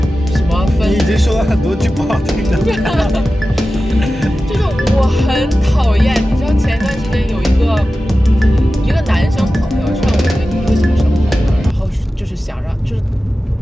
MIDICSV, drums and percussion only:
0, 0, Header, 1, 2, 480
1, 0, Start_track
1, 0, Tempo, 645161
1, 983, Time_signature, 4, 2, 24, 8
1, 8708, End_track
2, 0, Start_track
2, 0, Title_t, "Drums"
2, 23, Note_on_c, 9, 36, 123
2, 23, Note_on_c, 9, 42, 52
2, 97, Note_off_c, 9, 36, 0
2, 97, Note_off_c, 9, 42, 0
2, 203, Note_on_c, 9, 42, 94
2, 263, Note_on_c, 9, 36, 111
2, 263, Note_on_c, 9, 69, 76
2, 263, Note_on_c, 9, 75, 53
2, 277, Note_off_c, 9, 42, 0
2, 337, Note_off_c, 9, 36, 0
2, 337, Note_off_c, 9, 69, 0
2, 337, Note_off_c, 9, 75, 0
2, 383, Note_on_c, 9, 42, 54
2, 457, Note_off_c, 9, 42, 0
2, 503, Note_on_c, 9, 36, 127
2, 503, Note_on_c, 9, 42, 53
2, 577, Note_off_c, 9, 36, 0
2, 577, Note_off_c, 9, 42, 0
2, 623, Note_on_c, 9, 42, 28
2, 683, Note_off_c, 9, 42, 0
2, 683, Note_on_c, 9, 42, 22
2, 743, Note_off_c, 9, 42, 0
2, 743, Note_on_c, 9, 38, 127
2, 743, Note_on_c, 9, 42, 101
2, 743, Note_on_c, 9, 75, 24
2, 760, Note_off_c, 9, 75, 0
2, 760, Note_on_c, 9, 75, 28
2, 777, Note_off_c, 9, 75, 0
2, 777, Note_on_c, 9, 75, 31
2, 794, Note_off_c, 9, 75, 0
2, 794, Note_on_c, 9, 75, 34
2, 803, Note_off_c, 9, 42, 0
2, 803, Note_on_c, 9, 42, 15
2, 811, Note_off_c, 9, 75, 0
2, 811, Note_on_c, 9, 75, 40
2, 817, Note_off_c, 9, 38, 0
2, 829, Note_off_c, 9, 75, 0
2, 829, Note_on_c, 9, 75, 42
2, 846, Note_off_c, 9, 75, 0
2, 846, Note_on_c, 9, 75, 45
2, 863, Note_off_c, 9, 42, 0
2, 863, Note_on_c, 9, 36, 118
2, 863, Note_on_c, 9, 42, 52
2, 920, Note_off_c, 9, 75, 0
2, 937, Note_off_c, 9, 36, 0
2, 937, Note_off_c, 9, 42, 0
2, 983, Note_on_c, 9, 42, 56
2, 1058, Note_off_c, 9, 42, 0
2, 1103, Note_on_c, 9, 36, 123
2, 1103, Note_on_c, 9, 42, 28
2, 1177, Note_off_c, 9, 36, 0
2, 1178, Note_off_c, 9, 42, 0
2, 1343, Note_on_c, 9, 36, 111
2, 1343, Note_on_c, 9, 42, 92
2, 1343, Note_on_c, 9, 45, 93
2, 1403, Note_off_c, 9, 42, 0
2, 1403, Note_on_c, 9, 42, 56
2, 1417, Note_off_c, 9, 36, 0
2, 1418, Note_off_c, 9, 45, 0
2, 1463, Note_off_c, 9, 42, 0
2, 1463, Note_on_c, 9, 42, 53
2, 1538, Note_off_c, 9, 42, 0
2, 1583, Note_on_c, 9, 36, 118
2, 1583, Note_on_c, 9, 42, 26
2, 1583, Note_on_c, 9, 75, 50
2, 1657, Note_off_c, 9, 36, 0
2, 1657, Note_off_c, 9, 42, 0
2, 1657, Note_off_c, 9, 75, 0
2, 1703, Note_on_c, 9, 38, 118
2, 1703, Note_on_c, 9, 42, 91
2, 1777, Note_off_c, 9, 38, 0
2, 1777, Note_off_c, 9, 42, 0
2, 1823, Note_on_c, 9, 42, 24
2, 1823, Note_on_c, 9, 69, 82
2, 1853, Note_off_c, 9, 42, 0
2, 1853, Note_on_c, 9, 42, 27
2, 1883, Note_off_c, 9, 42, 0
2, 1883, Note_on_c, 9, 42, 31
2, 1897, Note_off_c, 9, 69, 0
2, 1913, Note_off_c, 9, 42, 0
2, 1913, Note_on_c, 9, 42, 36
2, 1943, Note_off_c, 9, 42, 0
2, 1943, Note_on_c, 9, 36, 115
2, 1943, Note_on_c, 9, 42, 52
2, 1973, Note_off_c, 9, 42, 0
2, 1973, Note_on_c, 9, 42, 39
2, 2003, Note_off_c, 9, 42, 0
2, 2003, Note_on_c, 9, 42, 44
2, 2017, Note_off_c, 9, 36, 0
2, 2033, Note_off_c, 9, 42, 0
2, 2033, Note_on_c, 9, 42, 44
2, 2063, Note_off_c, 9, 42, 0
2, 2063, Note_on_c, 9, 42, 25
2, 2063, Note_on_c, 9, 75, 48
2, 2123, Note_off_c, 9, 75, 0
2, 2123, Note_on_c, 9, 75, 39
2, 2138, Note_off_c, 9, 42, 0
2, 2183, Note_off_c, 9, 75, 0
2, 2183, Note_on_c, 9, 36, 122
2, 2183, Note_on_c, 9, 42, 41
2, 2183, Note_on_c, 9, 75, 33
2, 2243, Note_off_c, 9, 75, 0
2, 2243, Note_on_c, 9, 75, 26
2, 2257, Note_off_c, 9, 36, 0
2, 2258, Note_off_c, 9, 42, 0
2, 2263, Note_on_c, 9, 42, 56
2, 2303, Note_off_c, 9, 42, 0
2, 2303, Note_on_c, 9, 42, 51
2, 2318, Note_off_c, 9, 75, 0
2, 2343, Note_off_c, 9, 42, 0
2, 2343, Note_on_c, 9, 42, 69
2, 2418, Note_off_c, 9, 42, 0
2, 2423, Note_on_c, 9, 36, 108
2, 2423, Note_on_c, 9, 42, 53
2, 2497, Note_off_c, 9, 36, 0
2, 2498, Note_off_c, 9, 42, 0
2, 2543, Note_on_c, 9, 75, 82
2, 2603, Note_on_c, 9, 36, 127
2, 2618, Note_off_c, 9, 75, 0
2, 2663, Note_on_c, 9, 38, 120
2, 2663, Note_on_c, 9, 42, 90
2, 2677, Note_off_c, 9, 36, 0
2, 2738, Note_off_c, 9, 38, 0
2, 2738, Note_off_c, 9, 42, 0
2, 2783, Note_on_c, 9, 42, 53
2, 2858, Note_off_c, 9, 42, 0
2, 2903, Note_on_c, 9, 42, 50
2, 2978, Note_off_c, 9, 42, 0
2, 3023, Note_on_c, 9, 42, 28
2, 3098, Note_off_c, 9, 42, 0
2, 3143, Note_on_c, 9, 36, 103
2, 3143, Note_on_c, 9, 42, 90
2, 3143, Note_on_c, 9, 45, 93
2, 3143, Note_on_c, 9, 69, 65
2, 3143, Note_on_c, 9, 75, 50
2, 3217, Note_off_c, 9, 36, 0
2, 3217, Note_off_c, 9, 42, 0
2, 3217, Note_off_c, 9, 45, 0
2, 3217, Note_off_c, 9, 69, 0
2, 3217, Note_off_c, 9, 75, 0
2, 3263, Note_on_c, 9, 42, 53
2, 3338, Note_off_c, 9, 42, 0
2, 3383, Note_on_c, 9, 36, 113
2, 3383, Note_on_c, 9, 42, 49
2, 3457, Note_off_c, 9, 36, 0
2, 3457, Note_off_c, 9, 42, 0
2, 3503, Note_on_c, 9, 42, 26
2, 3563, Note_on_c, 9, 75, 81
2, 3577, Note_off_c, 9, 42, 0
2, 3623, Note_on_c, 9, 36, 106
2, 3623, Note_on_c, 9, 38, 118
2, 3623, Note_on_c, 9, 42, 86
2, 3637, Note_off_c, 9, 75, 0
2, 3697, Note_off_c, 9, 36, 0
2, 3697, Note_off_c, 9, 38, 0
2, 3697, Note_off_c, 9, 42, 0
2, 3743, Note_on_c, 9, 42, 52
2, 3743, Note_on_c, 9, 69, 82
2, 3817, Note_off_c, 9, 42, 0
2, 3817, Note_off_c, 9, 69, 0
2, 3863, Note_on_c, 9, 36, 127
2, 3863, Note_on_c, 9, 42, 50
2, 3937, Note_off_c, 9, 36, 0
2, 3937, Note_off_c, 9, 42, 0
2, 3983, Note_on_c, 9, 42, 26
2, 3983, Note_on_c, 9, 75, 48
2, 4057, Note_off_c, 9, 42, 0
2, 4057, Note_off_c, 9, 75, 0
2, 4103, Note_on_c, 9, 42, 93
2, 4103, Note_on_c, 9, 69, 85
2, 4177, Note_off_c, 9, 42, 0
2, 4177, Note_off_c, 9, 69, 0
2, 4223, Note_on_c, 9, 36, 107
2, 4223, Note_on_c, 9, 42, 50
2, 4297, Note_off_c, 9, 36, 0
2, 4297, Note_off_c, 9, 42, 0
2, 4343, Note_on_c, 9, 42, 51
2, 4417, Note_off_c, 9, 42, 0
2, 4463, Note_on_c, 9, 36, 117
2, 4463, Note_on_c, 9, 42, 12
2, 4463, Note_on_c, 9, 75, 52
2, 4480, Note_off_c, 9, 42, 0
2, 4480, Note_on_c, 9, 42, 14
2, 4497, Note_off_c, 9, 42, 0
2, 4497, Note_on_c, 9, 42, 15
2, 4514, Note_off_c, 9, 42, 0
2, 4514, Note_on_c, 9, 42, 18
2, 4531, Note_off_c, 9, 42, 0
2, 4531, Note_on_c, 9, 42, 20
2, 4537, Note_off_c, 9, 36, 0
2, 4537, Note_off_c, 9, 75, 0
2, 4549, Note_off_c, 9, 42, 0
2, 4549, Note_on_c, 9, 42, 22
2, 4566, Note_off_c, 9, 42, 0
2, 4566, Note_on_c, 9, 42, 24
2, 4583, Note_off_c, 9, 42, 0
2, 4583, Note_on_c, 9, 38, 123
2, 4583, Note_on_c, 9, 42, 91
2, 4657, Note_off_c, 9, 38, 0
2, 4657, Note_off_c, 9, 42, 0
2, 4703, Note_on_c, 9, 36, 113
2, 4777, Note_off_c, 9, 36, 0
2, 4823, Note_on_c, 9, 42, 55
2, 4897, Note_off_c, 9, 42, 0
2, 4943, Note_on_c, 9, 36, 121
2, 4943, Note_on_c, 9, 42, 26
2, 4943, Note_on_c, 9, 75, 38
2, 4972, Note_off_c, 9, 42, 0
2, 4972, Note_on_c, 9, 42, 21
2, 5003, Note_off_c, 9, 42, 0
2, 5003, Note_off_c, 9, 75, 0
2, 5003, Note_on_c, 9, 42, 18
2, 5003, Note_on_c, 9, 75, 48
2, 5017, Note_off_c, 9, 36, 0
2, 5032, Note_off_c, 9, 42, 0
2, 5032, Note_on_c, 9, 42, 14
2, 5062, Note_off_c, 9, 42, 0
2, 5062, Note_off_c, 9, 75, 0
2, 5062, Note_on_c, 9, 42, 41
2, 5062, Note_on_c, 9, 45, 95
2, 5062, Note_on_c, 9, 75, 54
2, 5082, Note_off_c, 9, 42, 0
2, 5082, Note_on_c, 9, 42, 45
2, 5103, Note_off_c, 9, 42, 0
2, 5103, Note_on_c, 9, 42, 56
2, 5123, Note_off_c, 9, 42, 0
2, 5123, Note_off_c, 9, 75, 0
2, 5123, Note_on_c, 9, 42, 64
2, 5123, Note_on_c, 9, 75, 67
2, 5137, Note_off_c, 9, 45, 0
2, 5143, Note_off_c, 9, 42, 0
2, 5143, Note_on_c, 9, 42, 75
2, 5163, Note_off_c, 9, 42, 0
2, 5163, Note_on_c, 9, 42, 81
2, 5197, Note_off_c, 9, 75, 0
2, 5237, Note_off_c, 9, 42, 0
2, 5243, Note_on_c, 9, 42, 51
2, 5303, Note_off_c, 9, 42, 0
2, 5303, Note_on_c, 9, 36, 106
2, 5303, Note_on_c, 9, 42, 47
2, 5303, Note_on_c, 9, 75, 50
2, 5377, Note_off_c, 9, 36, 0
2, 5377, Note_off_c, 9, 42, 0
2, 5377, Note_off_c, 9, 75, 0
2, 5423, Note_on_c, 9, 42, 27
2, 5497, Note_off_c, 9, 42, 0
2, 5543, Note_on_c, 9, 38, 116
2, 5543, Note_on_c, 9, 42, 95
2, 5617, Note_off_c, 9, 38, 0
2, 5617, Note_off_c, 9, 42, 0
2, 5783, Note_on_c, 9, 36, 105
2, 5783, Note_on_c, 9, 42, 51
2, 5783, Note_on_c, 9, 75, 54
2, 5857, Note_off_c, 9, 36, 0
2, 5857, Note_off_c, 9, 42, 0
2, 5857, Note_off_c, 9, 75, 0
2, 5903, Note_on_c, 9, 42, 25
2, 5977, Note_off_c, 9, 42, 0
2, 6023, Note_on_c, 9, 36, 116
2, 6023, Note_on_c, 9, 42, 94
2, 6097, Note_off_c, 9, 36, 0
2, 6097, Note_off_c, 9, 42, 0
2, 6143, Note_on_c, 9, 42, 51
2, 6217, Note_off_c, 9, 42, 0
2, 6263, Note_on_c, 9, 42, 53
2, 6263, Note_on_c, 9, 75, 81
2, 6337, Note_off_c, 9, 42, 0
2, 6337, Note_off_c, 9, 75, 0
2, 6383, Note_on_c, 9, 36, 108
2, 6383, Note_on_c, 9, 42, 28
2, 6457, Note_off_c, 9, 36, 0
2, 6457, Note_off_c, 9, 42, 0
2, 6503, Note_on_c, 9, 42, 95
2, 6577, Note_off_c, 9, 42, 0
2, 6623, Note_on_c, 9, 36, 124
2, 6623, Note_on_c, 9, 75, 52
2, 6697, Note_off_c, 9, 36, 0
2, 6697, Note_off_c, 9, 75, 0
2, 6743, Note_on_c, 9, 42, 55
2, 6803, Note_off_c, 9, 42, 0
2, 6803, Note_on_c, 9, 42, 27
2, 6863, Note_on_c, 9, 36, 103
2, 6877, Note_off_c, 9, 42, 0
2, 6937, Note_off_c, 9, 36, 0
2, 6983, Note_on_c, 9, 42, 91
2, 6983, Note_on_c, 9, 45, 104
2, 6983, Note_on_c, 9, 69, 60
2, 7043, Note_off_c, 9, 69, 0
2, 7043, Note_on_c, 9, 69, 49
2, 7057, Note_off_c, 9, 42, 0
2, 7057, Note_off_c, 9, 45, 0
2, 7103, Note_off_c, 9, 69, 0
2, 7103, Note_on_c, 9, 36, 118
2, 7103, Note_on_c, 9, 42, 55
2, 7103, Note_on_c, 9, 69, 41
2, 7103, Note_on_c, 9, 75, 55
2, 7163, Note_off_c, 9, 69, 0
2, 7163, Note_on_c, 9, 69, 34
2, 7177, Note_off_c, 9, 36, 0
2, 7177, Note_off_c, 9, 42, 0
2, 7177, Note_off_c, 9, 75, 0
2, 7223, Note_on_c, 9, 42, 51
2, 7237, Note_off_c, 9, 69, 0
2, 7297, Note_off_c, 9, 42, 0
2, 7343, Note_on_c, 9, 42, 27
2, 7417, Note_off_c, 9, 42, 0
2, 7463, Note_on_c, 9, 36, 104
2, 7463, Note_on_c, 9, 38, 55
2, 7503, Note_off_c, 9, 38, 0
2, 7503, Note_on_c, 9, 38, 64
2, 7537, Note_off_c, 9, 36, 0
2, 7543, Note_off_c, 9, 38, 0
2, 7543, Note_on_c, 9, 38, 73
2, 7583, Note_off_c, 9, 38, 0
2, 7583, Note_on_c, 9, 38, 81
2, 7583, Note_on_c, 9, 69, 83
2, 7623, Note_off_c, 9, 38, 0
2, 7623, Note_on_c, 9, 38, 90
2, 7643, Note_on_c, 9, 42, 52
2, 7643, Note_on_c, 9, 75, 82
2, 7657, Note_off_c, 9, 69, 0
2, 7663, Note_off_c, 9, 38, 0
2, 7663, Note_on_c, 9, 38, 101
2, 7703, Note_off_c, 9, 42, 0
2, 7703, Note_on_c, 9, 36, 116
2, 7703, Note_on_c, 9, 42, 53
2, 7717, Note_off_c, 9, 75, 0
2, 7737, Note_off_c, 9, 38, 0
2, 7777, Note_off_c, 9, 36, 0
2, 7777, Note_off_c, 9, 42, 0
2, 7823, Note_on_c, 9, 42, 25
2, 7897, Note_off_c, 9, 42, 0
2, 7943, Note_on_c, 9, 36, 101
2, 7943, Note_on_c, 9, 42, 91
2, 7943, Note_on_c, 9, 69, 38
2, 7973, Note_off_c, 9, 69, 0
2, 7973, Note_on_c, 9, 69, 49
2, 8003, Note_off_c, 9, 69, 0
2, 8003, Note_on_c, 9, 69, 59
2, 8017, Note_off_c, 9, 36, 0
2, 8017, Note_off_c, 9, 42, 0
2, 8033, Note_off_c, 9, 69, 0
2, 8033, Note_on_c, 9, 69, 66
2, 8063, Note_on_c, 9, 42, 52
2, 8063, Note_on_c, 9, 75, 54
2, 8107, Note_off_c, 9, 69, 0
2, 8137, Note_off_c, 9, 42, 0
2, 8137, Note_off_c, 9, 75, 0
2, 8183, Note_on_c, 9, 36, 110
2, 8183, Note_on_c, 9, 42, 52
2, 8257, Note_off_c, 9, 36, 0
2, 8257, Note_off_c, 9, 42, 0
2, 8303, Note_on_c, 9, 42, 28
2, 8377, Note_off_c, 9, 42, 0
2, 8423, Note_on_c, 9, 38, 118
2, 8423, Note_on_c, 9, 75, 59
2, 8497, Note_off_c, 9, 38, 0
2, 8497, Note_off_c, 9, 75, 0
2, 8543, Note_on_c, 9, 36, 106
2, 8543, Note_on_c, 9, 42, 53
2, 8617, Note_off_c, 9, 36, 0
2, 8617, Note_off_c, 9, 42, 0
2, 8663, Note_on_c, 9, 42, 59
2, 8708, Note_off_c, 9, 42, 0
2, 8708, End_track
0, 0, End_of_file